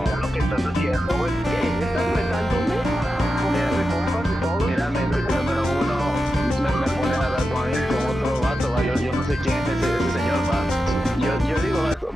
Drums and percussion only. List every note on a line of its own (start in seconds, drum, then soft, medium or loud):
0.06 kick medium
0.06 closed hi-hat medium
0.06 muted conga medium
0.06 low agogo medium
0.15 low conga medium
0.23 closed hi-hat medium
0.23 low conga soft
0.40 kick medium
0.40 closed hi-hat soft
0.40 muted conga medium
0.40 high conga medium
0.40 low conga medium
0.40 low agogo medium
0.58 snare medium
0.58 closed hi-hat medium
0.58 low conga soft
0.67 low conga medium
0.75 closed hi-hat medium
0.75 muted conga medium
0.75 high conga medium
0.75 low agogo medium
0.93 kick medium
0.93 closed hi-hat medium
1.03 low conga medium
1.10 kick medium
1.10 closed hi-hat medium
1.10 muted conga medium
1.10 low agogo medium
1.21 high conga medium
1.28 closed hi-hat medium
1.28 low conga medium
1.28 low agogo medium
1.45 closed hi-hat soft
1.45 muted conga medium
1.61 snare medium
1.61 closed hi-hat medium
1.61 high conga medium
1.61 low conga medium
1.61 low agogo medium
1.81 closed hi-hat soft
1.81 muted conga medium
1.90 low conga medium
1.97 closed hi-hat soft
1.97 low agogo medium
2.08 high conga medium
2.15 kick medium
2.15 closed hi-hat medium
2.15 muted conga medium
2.15 low agogo medium
2.26 low conga medium
2.33 closed hi-hat soft
2.33 low conga soft
2.50 kick medium
2.50 closed hi-hat soft
2.50 muted conga medium
2.50 high conga medium
2.50 low conga medium
2.50 low agogo medium
2.67 snare medium
2.67 closed hi-hat medium
2.67 low conga soft
2.85 closed hi-hat soft
2.85 muted conga medium
2.85 high conga medium
2.85 low agogo medium
3.02 kick medium
3.02 closed hi-hat soft
3.11 low conga medium
3.19 kick medium
3.19 closed hi-hat medium
3.19 muted conga medium
3.19 low agogo medium
3.29 high conga medium
3.29 low conga soft
3.37 closed hi-hat soft
3.37 low conga medium
3.37 low agogo medium
3.46 low conga soft
3.54 closed hi-hat soft
3.54 muted conga loud
3.64 low conga soft
3.72 snare medium
3.72 closed hi-hat medium
3.72 high conga medium
3.72 low conga medium
3.72 low agogo medium
3.81 low conga soft
3.89 closed hi-hat medium
3.89 muted conga medium
4.08 closed hi-hat medium
4.08 low agogo medium
4.16 high conga medium
4.25 kick medium
4.25 closed hi-hat medium
4.25 muted conga medium
4.25 low conga soft
4.25 low agogo medium
4.33 low conga medium
4.43 closed hi-hat medium
4.43 low conga soft
4.60 kick medium
4.60 closed hi-hat soft
4.60 muted conga medium
4.60 high conga medium
4.60 low conga medium
4.60 low agogo medium
4.70 low conga soft
4.78 snare medium
4.78 closed hi-hat medium
4.87 low conga medium
4.95 closed hi-hat soft
4.95 muted conga medium
4.95 high conga medium
4.95 low conga soft
4.95 low agogo medium
5.06 low conga soft
5.12 kick medium
5.12 closed hi-hat soft
5.12 low conga soft
5.23 low conga medium
5.29 kick medium
5.29 closed hi-hat medium
5.29 muted conga medium
5.29 low agogo medium
5.29 shekere medium
5.39 high conga medium
5.46 closed hi-hat soft
5.46 low conga medium
5.46 low agogo medium
5.46 shekere soft
5.64 closed hi-hat soft
5.64 muted conga medium
5.64 shekere medium
5.81 snare medium
5.81 closed hi-hat medium
5.81 high conga medium
5.81 low conga medium
5.81 low agogo medium
5.99 closed hi-hat soft
5.99 muted conga medium
6.08 low conga medium
6.16 closed hi-hat medium
6.16 low agogo medium
6.26 high conga medium
6.26 shekere medium
6.33 kick medium
6.33 closed hi-hat medium
6.33 muted conga medium
6.33 low agogo medium
6.44 low conga medium
6.51 closed hi-hat soft
6.51 low conga soft
6.51 shekere medium
6.68 kick medium
6.68 closed hi-hat soft
6.68 muted conga medium
6.68 high conga medium
6.68 low conga medium
6.68 low agogo medium
6.86 snare medium
6.86 closed hi-hat medium
6.86 low conga soft
6.86 shekere medium
6.95 low conga medium
7.03 closed hi-hat medium
7.03 muted conga medium
7.03 high conga medium
7.03 low agogo medium
7.03 shekere soft
7.13 shekere medium
7.21 kick medium
7.21 closed hi-hat medium
7.30 low conga medium
7.38 kick medium
7.38 closed hi-hat medium
7.38 muted conga medium
7.38 low agogo medium
7.38 shekere medium
7.47 high conga medium
7.56 closed hi-hat soft
7.56 low conga medium
7.56 low agogo medium
7.56 shekere soft
7.73 closed hi-hat soft
7.73 muted conga medium
7.73 shekere loud
7.90 snare medium
7.90 closed hi-hat medium
7.90 high conga medium
7.90 low conga medium
7.90 low agogo medium
8.00 shekere medium
8.08 closed hi-hat medium
8.08 muted conga medium
8.17 low conga medium
8.25 closed hi-hat soft
8.25 low agogo medium
8.34 high conga medium
8.34 shekere medium
8.42 kick medium
8.42 closed hi-hat medium
8.42 muted conga medium
8.42 low agogo medium
8.50 low conga medium
8.59 closed hi-hat soft
8.59 low conga soft
8.59 shekere loud
8.77 kick medium
8.77 closed hi-hat soft
8.77 muted conga medium
8.77 high conga loud
8.77 low conga medium
8.77 low agogo medium
8.95 snare medium
8.95 closed hi-hat medium
8.95 low conga soft
8.95 shekere loud
9.04 low conga medium
9.12 closed hi-hat medium
9.12 muted conga medium
9.12 high conga medium
9.12 low agogo medium
9.12 shekere soft
9.22 shekere medium
9.30 kick medium
9.30 closed hi-hat soft
9.40 low conga medium
9.48 kick medium
9.48 closed hi-hat medium
9.48 muted conga medium
9.48 low agogo medium
9.48 shekere loud
9.57 high conga medium
9.65 closed hi-hat medium
9.65 low conga loud
9.65 low agogo medium
9.65 shekere soft
9.82 closed hi-hat medium
9.82 muted conga loud
9.82 shekere loud
10.00 snare medium
10.00 closed hi-hat medium
10.00 high conga medium
10.00 low conga medium
10.00 low agogo medium
10.09 shekere medium
10.17 closed hi-hat medium
10.17 muted conga loud
10.27 low conga medium
10.34 closed hi-hat medium
10.34 low agogo medium
10.44 high conga medium
10.44 shekere medium
10.52 kick medium
10.52 closed hi-hat medium
10.52 muted conga loud
10.52 low agogo medium
10.62 low conga medium
10.70 closed hi-hat medium
10.70 low conga soft
10.70 shekere loud
10.86 kick medium
10.86 closed hi-hat soft
10.86 muted conga loud
10.86 high conga medium
10.86 low conga medium
10.86 low agogo medium
11.05 snare medium
11.05 closed hi-hat medium
11.05 low conga soft
11.05 shekere medium
11.13 low conga medium
11.21 closed hi-hat medium
11.21 muted conga loud
11.21 high conga medium
11.21 low agogo medium
11.21 shekere soft
11.40 kick medium
11.40 closed hi-hat soft
11.49 low conga medium
11.56 kick medium
11.56 closed hi-hat medium
11.56 muted conga medium
11.56 low agogo medium
11.56 shekere medium
11.66 high conga medium
11.66 low conga soft
11.66 shekere soft
11.73 closed hi-hat soft
11.73 low conga medium
11.73 low agogo medium
11.73 shekere soft